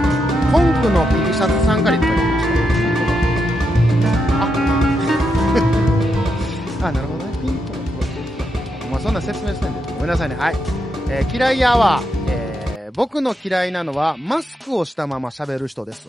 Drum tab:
RD |x-xxx-xxx-xxx-xx|x-xxx-xxx-xxx-xx|x-xxx-xxx-xxx-xx|x-xxx-xxx-xxx-xx|
SD |r-r-r-rr-r-r-r-r|r-r-r-rr-r-r-r-r|r-r-r-rr-r-r-r-r|r-r-r-r-r-r-r--r|
BD |o--oo--oo--oo--o|o--oo--oo--oo--o|o--oo--oo--oo--o|o--oo--oo--oo--o|

RD |x-xxx-xxx-xxx-xx|x-xxx-xxx-xxx-xx|
SD |r-r-r-r-r-r-r--r|r-r-r-r-r-r-r--r|
BD |o--oo--oo--oo--o|o--oo--oo--oo--o|